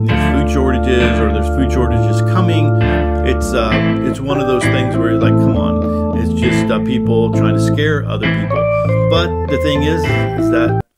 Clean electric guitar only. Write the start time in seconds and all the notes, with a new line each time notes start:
0.09 D3 F3 A3 D4
1.00 D3 F3 A3 D4
2.81 D3 F3 A3 D4
3.70 A2 E3 C4 E4
4.61 A2 E3 C4 E4
6.42 A2 E3 C4 E4
8.23 A2 E3 C4 E4
10.04 A2 E3 C4 E4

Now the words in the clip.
there's food shortages or there's food shortages coming, it's um, it's one of those things where you're like, come on, it's just uh, people trying to scare other people. But the thing is, is, is that